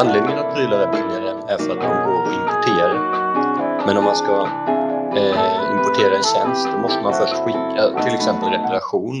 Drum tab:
HH |xxxxxxxx|xxxxxxxx|xxxxxxxx|xxxxxxxx|
SD |-r--r---|r--r--r-|-r--r---|r--r--r-|
BD |o--oo--o|o--oo--o|o--oo--o|o--oo--o|

HH |x-xxxxxx|
SD |-r--r---|
BD |o--oo--o|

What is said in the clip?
anledningen att prylar är billigare är för att de går att importera. Men om man ska eh, importera en tjänst då måste man först skicka, eh, till exempel reparation